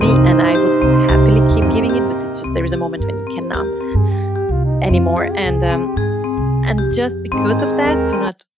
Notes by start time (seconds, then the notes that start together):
0.01 C2 C3 A#3 C4 D#4 C5, frame drum
0.28 frame drum
0.55 G4
0.81 C2 C4, frame drum
1.09 C2 G4
1.36 frame drum
1.50 D#2
1.62 C4, frame drum
1.90 G4
2.16 frame drum
2.45 C2 C4
2.72 G4
3.00 G2 A#4
3.27 C4
3.41 C5
3.54 D#2 G4 A#4
3.81 C4
3.94 G2 G#4
4.11 G4
4.35 G4
4.49 C2 F4
4.65 D#4
4.89 F2 C4 F4
5.17 G#4
5.31 G4
5.43 C2 G#4
5.70 C4
5.86 G4
5.96 G#2 G#4
6.24 C4
6.37 C2
6.78 G4
6.91 F2
7.32 G#2 D#3 G#3 C4
7.59 G#4
7.85 D#2 A#4
8.13 C4
8.26 G#4